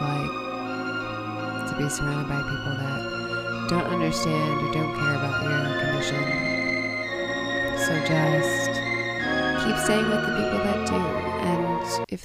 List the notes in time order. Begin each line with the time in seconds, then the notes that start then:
Already playing: A#1 A#2 C4 D#4 F#4 C5 D#6
0.68 A1 A2 F6
1.03 D#6
1.39 F6
1.76 F#6
1.95 F6
2.12 D#6
2.31 F6
2.48 F#6
2.83 A#1 A#2 A#3 F4 C#5 F6
3.54 D#6
3.74 C6
3.92 C#6
4.96 A1 A2 C4 D#5 F6
5.15 D#6
5.32 F6
5.50 F#6
5.66 A6
6.01 C7
7.07 A#1 A#2 C#4 F4 C#5 A#6
7.78 G#6
7.96 C7
8.12 A#6
8.84 C7
9.03 A#6
9.20 D#2 C4 D#4 F#4 D#5 G#6
9.58 F#6
9.77 A#3 F4
10.32 F1 F2 A3 F#4 D#5 F6
10.53 C#6
10.71 D#6
10.91 A4 C#6
11.10 C6
11.51 A#1 A#2 A#3 F4 A#4 C#5 A#5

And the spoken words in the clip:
like to be surrounded by people that don't understand or don't care about your condition. So just keep staying with the people that do. And if